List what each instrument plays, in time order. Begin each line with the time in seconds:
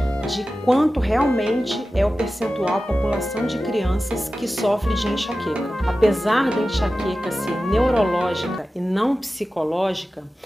Already playing: tuba C#2, alto saxophone F5
0.13 davul high
0.22 trombone G#3, euphonium F4, alto saxophone G4, davul high
0.46 tuba G2, alto saxophone G#4, davul high
0.61 davul high
0.71 tuba F2, trombone G#3, euphonium F4, davul high
0.94 tuba F2, davul low
1.10 davul high
1.19 trombone G#3, euphonium F4, alto saxophone C5, davul high
1.35 davul high
1.44 tuba C2, davul high
1.60 davul high
1.66 trombone G#3, euphonium F4
1.71 davul high
1.85 davul high
1.92 tuba F2, davul low
2.08 davul high
2.17 trombone G#3, euphonium F4, davul high
2.31 davul high
2.41 tuba D#2, alto saxophone C#5, davul high
2.63 trombone G#3, euphonium F4, alto saxophone D#5
2.68 davul high
2.80 davul high
2.89 tuba C#2, alto saxophone C#5, davul low
3.02 davul high
3.13 trombone G#3, euphonium F4, alto saxophone C5, davul high
3.26 davul high
3.37 tuba D#2, alto saxophone A#4, davul high
3.50 davul high
3.61 trombone G#3, euphonium F4, alto saxophone C5
3.75 davul high
3.84 tuba F2, davul low
4.09 tuba D#2, trombone G#3, euphonium F4, davul high
4.22 davul high
4.33 tuba C2, davul high
4.48 davul high
4.56 tuba A#1, trombone G#3, euphonium F4, davul high
4.72 davul high
4.81 tuba A#1, trumpet C#5, davul low
4.86 alto saxophone A#3
4.99 alto saxophone G#3, trumpet C5
5.05 trombone A#3, euphonium C#4, davul high
5.21 alto saxophone A#3, trumpet C#5
5.30 tuba F2, trumpet C5, davul high
5.37 alto saxophone F3
5.46 alto saxophone F#3 G#3, trumpet A#4 C5
5.53 trombone A#3, euphonium C#4, trumpet A#4, davul high
5.57 alto saxophone F3, trumpet G#4
5.71 alto saxophone G#3, trumpet C5
5.79 tuba A#1, trumpet A#4, davul low
5.84 alto saxophone F3
5.95 alto saxophone D#3, trumpet F#4
6.01 trombone A#3, euphonium C#4, davul high
6.06 alto saxophone F3, trumpet G#4
6.28 tuba C2, trumpet A#4, davul high
6.32 alto saxophone F3
6.51 trombone A#3, euphonium C#4, davul high
6.74 tuba F1, davul low
6.78 alto saxophone F3, trumpet G#4
6.91 alto saxophone G#3, trumpet C5
6.99 trombone G#3, euphonium C4, davul high
7.14 alto saxophone G#3, trumpet C5
7.23 tuba C#2, alto saxophone F3, trumpet A#4, davul high
7.38 alto saxophone G#3, trumpet C5
7.47 trombone G#3, euphonium C4, davul high
7.63 alto saxophone A#3, trumpet C#5
7.72 tuba D#2, davul low
7.76 alto saxophone F#3, trumpet C5
7.87 alto saxophone F#3, trumpet A#4, davul high
7.94 trombone F#3, euphonium A#3, davul high
8.00 alto saxophone G#3, trumpet C5
8.21 tuba F2, alto saxophone F#3, trumpet A#4, davul high
8.33 davul high
8.43 alto saxophone D#3, trombone F#3, euphonium A#3, trumpet F#4, davul high